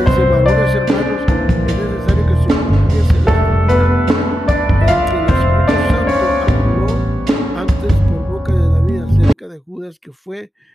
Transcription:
0.06 0.75 C2 loud
0.06 0.45 C4 medium
0.06 0.48 C5 medium
0.06 kick loud
0.06 closed hi-hat medium
0.06 muted conga soft
0.46 1.27 D4 medium
0.46 2.83 D5 medium
0.46 closed hi-hat medium
0.87 snare medium
0.87 closed hi-hat medium
0.87 high conga medium
1.28 1.82 E3 soft
1.28 1.82 A#3 soft
1.28 1.82 D4 medium
1.28 muted fingered electric bass stroke soft
1.28 kick medium
1.28 closed hi-hat medium
1.49 1.65 A#1 medium
1.49 kick medium
1.49 closed hi-hat soft
1.49 low conga medium
1.68 closed hi-hat medium
1.68 muted conga soft
2.08 2.42 E1 medium
2.08 kick medium
2.08 closed hi-hat medium
2.08 muted conga soft
2.48 snare medium
2.48 closed hi-hat medium
2.48 high conga medium
2.69 2.85 G1 medium
2.69 snare soft
2.69 high conga medium
2.88 3.22 E1 medium
2.88 open hi-hat medium
3.10 kick medium
3.27 3.95 F1 medium
3.27 6.45 G3 medium
3.27 3.66 A3 medium
3.27 4.48 D4 medium
3.27 3.69 A4 medium
3.27 kick medium
3.27 closed hi-hat medium
3.27 muted conga soft
3.68 4.45 B3 medium
3.68 4.51 B4 medium
3.68 closed hi-hat medium
3.68 muted conga soft
4.07 snare loud
4.07 closed hi-hat medium
4.07 high conga medium
4.48 4.80 D4 medium
4.48 4.82 D5 medium
4.48 muted fingered electric bass stroke soft
4.48 kick medium
4.48 closed hi-hat medium
4.69 4.85 G1 medium
4.69 kick medium
4.69 low conga medium
4.81 4.88 E5 medium
4.88 5.26 F4 medium
4.88 5.29 F5 medium
4.88 closed hi-hat medium
4.88 muted conga soft
5.28 5.63 F1 medium
5.28 5.66 C4 medium
5.28 5.69 C5 medium
5.28 kick medium
5.28 closed hi-hat medium
5.28 muted conga soft
5.68 6.05 D4 medium
5.68 6.09 D5 medium
5.68 snare medium
5.68 closed hi-hat medium
5.68 high conga medium
5.89 kick medium
5.89 snare soft
5.89 high conga medium
6.07 6.47 C#4 medium
6.07 8.84 C#5 medium
6.07 open hi-hat medium
6.47 7.16 A1 loud
6.47 7.64 G3 soft
6.47 7.64 B3 soft
6.47 7.65 C#4 medium
6.47 kick medium
6.47 closed hi-hat medium
6.47 muted conga soft
6.88 closed hi-hat medium
6.88 muted conga soft
7.27 snare loud
7.27 closed hi-hat medium
7.27 high conga medium
7.68 muted fingered electric bass stroke soft
7.68 kick medium
7.68 closed hi-hat medium
7.89 8.05 G1 medium
7.89 kick medium
7.89 closed hi-hat soft
7.89 low conga medium
8.08 muted conga soft
8.48 8.82 E1 medium
8.48 muted conga soft
8.89 high conga medium
9.09 9.26 G1 medium
9.09 high conga medium
9.28 9.33 C#2 medium
9.28 snare medium

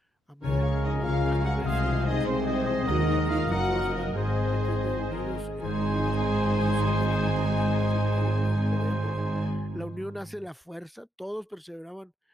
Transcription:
0.42 0.98 C#2 soft
0.42 1.67 C#3 soft
0.42 0.98 C#3 soft
0.42 1.62 F3 soft
0.42 3.47 G#3 soft
0.42 0.81 C#4 medium
0.42 0.62 F4 soft
0.42 2.84 G#4 soft
0.42 1.68 A#4 medium
0.42 0.81 C#5 soft
0.42 0.62 C#5 soft
0.42 0.82 C#5 soft
0.42 0.62 G#5 soft
0.62 0.84 G#4 soft
0.62 0.83 F5 soft
0.62 0.84 F5 soft
0.62 0.84 C#6 soft
0.83 1.05 D#4 medium
0.83 1.05 F4 soft
0.83 1.43 G#4 soft
0.83 1.05 C#5 soft
0.83 0.92 D#5 soft
0.83 1.04 D#5 medium
0.83 1.04 G#5 soft
1.03 1.58 C#2 soft
1.03 1.58 C#3 soft
1.03 1.44 F4 medium
1.03 1.67 F4 soft
1.03 1.25 G#4 soft
1.03 1.24 F5 soft
1.03 1.44 F5 medium
1.03 1.25 F5 soft
1.03 1.44 F5 medium
1.03 1.25 C#6 soft
1.22 1.44 F4 soft
1.22 1.44 C#5 soft
1.22 1.42 G#5 soft
1.43 1.65 F#4 medium
1.43 2.04 G#4 soft
1.43 1.66 G#4 soft
1.43 1.65 F5 soft
1.43 1.66 F5 soft
1.43 1.52 F#5 medium
1.43 1.54 F#5 soft
1.43 1.65 C#6 soft
1.63 2.19 C2 medium
1.63 2.88 C3 soft
1.63 2.19 C3 medium
1.63 4.12 D#3 medium
1.63 2.27 G#4 medium
1.63 1.83 C5 medium
1.63 1.84 C5 medium
1.63 1.84 D#5 soft
1.63 2.05 F5 medium
1.63 1.83 G#5 medium
1.67 2.06 F4 medium
1.81 2.89 G#3 soft
1.81 2.04 D#5 soft
1.81 2.04 C6 soft
1.87 2.07 G#4 soft
1.87 2.05 C5 soft
2.02 2.26 D#4 medium
2.02 2.64 G#4 soft
2.02 2.25 C5 soft
2.02 2.26 C5 soft
2.02 2.25 D#5 medium
2.02 2.24 G#5 soft
2.07 2.26 D#5 medium
2.07 2.27 D#5 soft
2.23 2.80 C2 medium
2.23 2.80 C3 medium
2.23 3.07 D#4 soft
2.23 2.47 G#4 soft
2.23 2.86 C5 medium
2.23 2.45 D#5 soft
2.23 2.45 C6 soft
2.27 2.88 C4 medium
2.27 2.46 C5 soft
2.27 2.36 C5 medium
2.27 2.88 C5 medium
2.44 2.65 C5 soft
2.44 3.50 D#5 soft
2.44 2.66 D#5 soft
2.44 2.66 D#5 medium
2.44 2.64 G#5 soft
2.66 2.89 G#4 medium
2.66 2.87 G#4 soft
2.66 2.87 C5 soft
2.66 3.54 D#5 medium
2.66 2.84 D#5 soft
2.66 2.88 C6 medium
2.86 3.46 D#2 medium
2.86 3.46 D#3 medium
2.86 4.18 D#3 medium
2.86 3.29 D#4 medium
2.86 4.14 A#4 medium
2.86 3.47 A#4 medium
2.86 3.45 D#5 medium
2.86 3.28 D#5 medium
2.86 3.29 D#5 medium
2.86 3.47 D#5 medium
2.86 3.46 F#5 medium
3.08 4.86 D#4 soft
3.28 3.50 F4 medium
3.28 3.49 F5 medium
3.28 3.50 F5 medium
3.48 4.17 F#1 medium
3.48 4.16 F#2 medium
3.48 4.16 F#3 soft
3.48 3.94 F#4 medium
3.48 4.15 A#4 medium
3.48 4.14 D#5 soft
3.48 4.15 D#5 medium
3.48 3.92 D#5 soft
3.48 4.14 F#5 soft
3.48 3.93 F#5 medium
3.48 3.94 F#5 medium
3.52 4.16 A#4 medium
3.93 4.05 A#3 medium
3.93 4.04 A#4 soft
3.93 4.16 A#4 medium
3.93 5.10 D#5 soft
4.15 5.34 G#1 soft
4.15 5.61 G#2 soft
4.15 5.34 G#2 soft
4.15 5.34 D#3 soft
4.15 5.36 G#3 soft
4.15 5.33 C4 medium
4.15 4.81 G#4 soft
4.15 5.36 G#4 soft
4.15 5.33 C5 medium
4.15 5.21 C5 medium
4.15 5.34 C5 soft
4.15 5.33 D#5 soft
4.15 4.80 D#5 soft
4.15 5.33 G#5 soft
4.39 5.68 G#3 soft
4.62 5.36 G#4 soft
4.85 5.81 D#4 soft
4.85 5.09 C5 medium
5.11 5.36 A#4 soft
5.11 5.96 D#5 soft
5.36 5.61 G#4 soft
5.36 5.88 G#4 soft
5.61 9.44 G#1 medium
5.61 9.44 G#2 medium
5.61 9.60 G#2 medium
5.61 9.43 D#3 medium
5.61 9.44 G#3 medium
5.61 9.43 C4 medium
5.61 9.44 D#4 medium
5.61 9.43 G#4 medium
5.61 9.44 G#4 medium
5.61 9.44 C5 medium
5.61 9.43 G#5 medium
5.61 9.45 G#5 medium
5.69 9.67 G#3 soft
5.75 9.74 C4 soft
5.82 9.81 D#4 soft
5.90 9.88 G#4 soft
5.97 9.95 D#5 medium

